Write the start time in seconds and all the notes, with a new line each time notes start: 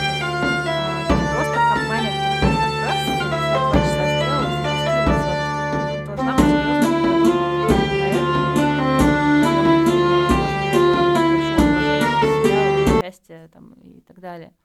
Already playing: D2 G4 G5
0.14 G4
0.21 F4 F5
0.43 frame drum
0.66 E4 E5
0.87 E4 E5
1.09 D2 D4 D5, frame drum
1.16 D4
1.23 D4
1.31 A4, frame drum
1.54 A#4 A#5
1.76 A4 A5, frame drum
1.98 G4 G5, frame drum
2.31 G5
2.42 A4 A5, frame drum
2.64 frame drum
2.87 G4 G5
3.07 frame drum
3.20 F4 F5
3.30 E4 E5, frame drum
3.51 C4 C5
3.73 D4 D5, frame drum
3.96 D4, frame drum
4.20 E4 E5
4.39 F4 F5, frame drum
4.62 D4 D5, frame drum
4.85 E4 E5
5.06 D4 D5, frame drum
5.73 frame drum
6.17 C4, frame drum
6.38 D2 D4, riq, frame drum
6.61 D4, frame drum
6.82 E4, riq
7.04 frame drum
7.25 F3 F4, riq, frame drum
7.63 A4
7.68 G3 G4, riq, frame drum
7.85 G3
7.91 G4, frame drum
7.99 G3
8.12 F3 F4, riq
8.35 frame drum
8.55 D4, riq, frame drum
8.77 C4
8.99 D4, riq, frame drum
9.22 frame drum
9.42 E4, riq
9.65 E4, frame drum
9.86 F3 F4, riq, frame drum
10.07 F4
10.29 G3 G4, riq, frame drum
10.51 G3
10.66 G3
10.73 F3 F4, riq
10.94 F4, frame drum
11.15 E4, riq
11.36 E4, frame drum
11.57 D2 D4, riq, frame drum
11.79 A4, frame drum
12.00 A#3 A#4, riq
12.22 A3 A4, frame drum
12.43 G3 G4, riq, frame drum
12.76 G3 G4
12.86 A3 A4, riq, frame drum